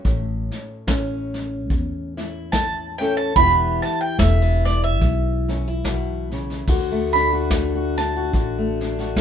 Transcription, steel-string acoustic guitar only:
Already playing: A3 C#4
0.06 A2
0.88 C#4
2.17 E4
3.00 C#4 E4 A4
3.36 E2 E3 B3 E4 G4
4.19 A3
4.42 B3
5.49 C#4
5.68 E4
5.86 B2
6.32 C#3
6.68 D3 F#4
6.92 A3
7.15 D4
7.33 F#4
7.51 A3
7.75 F#4
7.99 D4
8.16 F#4
8.33 D3 F#4
8.58 A3
8.82 D4
9.00 F#4

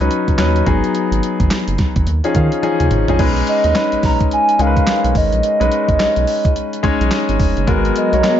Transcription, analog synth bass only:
0.00 C#2
0.28 C#2
0.39 D#2
0.66 G#1
1.12 G#1
1.40 G#1
1.68 F#1
1.96 G#1
2.07 D#2
2.35 D#3
2.80 D#2
2.91 G#1
3.08 A#1
3.19 B1
3.64 D#2
3.93 B1
4.03 B1
4.59 C#2
5.04 B1
5.15 G#1
5.33 A#1
5.61 B1
5.89 G#1
6.00 B1
6.17 B1
6.45 C#2
6.84 B1
7.01 B1
7.29 G#1
7.40 F1
7.57 F#1
7.68 G#1
8.13 B1

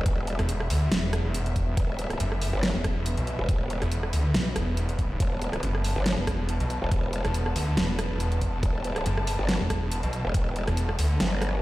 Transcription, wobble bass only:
Already playing: E1
1.77 E1
2.53 G1
3.39 E1
5.20 E1
5.96 G1
6.82 E1
8.63 E1
9.39 G1
10.25 E1
11.20 G1

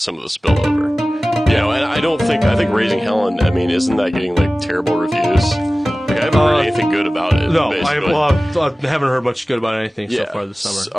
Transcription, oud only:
0.47 D4
0.56 C4
0.64 D4
0.98 D#4
1.23 F4
1.32 D#4 F4
1.47 D4
1.95 C4
2.19 A#3
2.31 A3
2.42 G3
2.91 A#3
3.40 C4
4.37 D4
4.87 D#4
5.12 F4
5.24 D#4
5.37 D4
5.43 D#4
5.51 D4
5.86 C4
6.08 D4
6.22 D#4
6.33 F4
6.75 F4
6.82 D#4
7.31 D4
8.29 D4

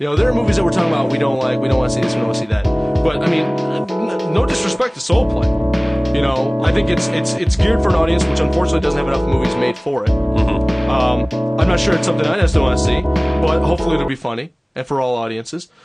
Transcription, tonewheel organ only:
0.18 B2 A3 D4 E4 C#5
0.63 B2 A3 D4 E4 C#5
1.42 B2 A3 D4 E4 C#5
2.64 C#3 G#3 D#4 E4 F#4 B4
3.14 C#3 G#3 D#4 E4 F#4 B4
3.89 F#3 E4 G#4 A4 B4
5.13 B2 A3 D4 E4 C#5
5.58 B2 A3 D4 E4 C#5
6.36 B2 A3 D4 E4 C#5
7.58 C#3 G#3 D#4 E4 F#4 B4
8.09 C#3 G#3 D#4 E4 F#4 B4
8.84 F#3 E4 G#4 A4 B4
10.08 B2 A3 D4 E4 C#5
10.53 B2 A3 D4 E4 C#5
11.31 B2 A3 D4 E4 C#5
12.53 C#3 G#3 D#4 E4 F#4 B4
13.03 C#3 G#3 D#4 E4 F#4 B4
13.79 F#3 E4 G#4 A4 B4

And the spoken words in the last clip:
You know, there are movies that we're talking about we don't like, we don't want to see this, we don't want to see that. But I mean, n- n- no disrespect to Soul Plane. You know, I think it's it's it's geared for an audience which unfortunately doesn't have enough movies made for it. Um, I'm not sure it's something I necessarily want to see, but hopefully it'll be funny and for all audiences.